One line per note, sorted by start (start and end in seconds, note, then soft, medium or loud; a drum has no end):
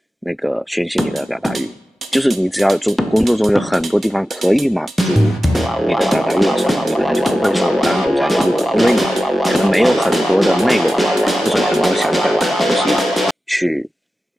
0.98 kick loud
0.98 closed hi-hat medium
1.16 closed hi-hat medium
1.45 kick medium
1.45 closed hi-hat soft
1.55 closed hi-hat medium
2.01 closed hi-hat medium
2.13 closed hi-hat medium
2.31 closed hi-hat medium
2.59 closed hi-hat medium
2.70 closed hi-hat medium
2.88 closed hi-hat medium
2.99 kick loud
3.16 closed hi-hat medium
3.27 closed hi-hat medium
3.44 closed hi-hat soft
3.56 kick medium
3.74 closed hi-hat soft
3.84 closed hi-hat medium
4.03 closed hi-hat medium
4.31 closed hi-hat medium
4.41 closed hi-hat medium
4.58 closed hi-hat medium
4.88 closed hi-hat medium
4.98 snare medium
4.98 closed hi-hat medium
5.16 closed hi-hat medium
5.16 high tom medium
5.43 closed hi-hat medium
5.43 mid tom medium
5.55 5.99 D#1 loud
5.55 kick loud
5.55 snare soft
5.55 closed hi-hat medium
6.01 6.39 D#1 medium
6.01 snare soft
6.01 closed hi-hat soft
6.11 kick medium
6.11 closed hi-hat loud
6.30 closed hi-hat medium
6.40 6.67 F#1 loud
6.40 snare soft
6.59 closed hi-hat medium
6.69 6.96 D#1 medium
6.69 kick loud
6.69 snare medium
6.69 closed hi-hat medium
6.87 closed hi-hat medium
6.97 7.82 F#1 loud
7.15 closed hi-hat medium
7.26 kick loud
7.26 closed hi-hat loud
7.44 closed hi-hat medium
7.55 snare medium
7.83 8.27 C#2 medium
7.83 kick loud
7.83 snare medium
7.83 closed hi-hat medium
8.30 8.56 A#1 medium
8.30 snare soft
8.30 closed hi-hat medium
8.41 kick medium
8.41 closed hi-hat medium
8.58 9.13 D#1 loud
8.58 closed hi-hat medium
8.78 snare medium
8.87 closed hi-hat medium
8.98 kick loud
8.98 snare medium
8.98 closed hi-hat medium
9.15 9.53 F#1 loud
9.15 closed hi-hat medium
9.45 snare medium
9.45 closed hi-hat medium
9.55 10.11 D#1 medium
9.55 kick loud
9.55 closed hi-hat medium
9.74 closed hi-hat medium
9.84 snare medium
10.02 closed hi-hat medium
10.12 10.56 E1 medium
10.12 kick loud
10.12 snare medium
10.12 closed hi-hat loud
10.41 snare medium
10.59 10.96 E1 medium
10.59 closed hi-hat medium
10.69 kick medium
10.69 snare medium
10.69 closed hi-hat medium
10.88 closed hi-hat medium
10.98 11.25 G#1 loud
10.98 snare medium
11.17 closed hi-hat medium
11.26 11.54 E1 medium
11.26 kick loud
11.26 snare medium
11.26 closed hi-hat medium
11.46 closed hi-hat medium
11.55 12.39 G#1 loud
11.55 snare medium
11.74 closed hi-hat medium
11.84 kick loud
11.84 snare medium
11.84 closed hi-hat medium
12.02 closed hi-hat medium
12.13 snare loud
12.41 12.85 B1 loud
12.41 kick loud
12.41 snare medium
12.41 closed hi-hat medium
12.60 snare medium
12.70 snare loud
12.87 13.13 B1 medium
12.87 snare medium
12.87 closed hi-hat medium
12.98 kick medium
12.98 snare medium
12.98 closed hi-hat medium
13.16 13.31 B1 loud
13.16 snare medium
13.16 closed hi-hat medium
13.28 snare loud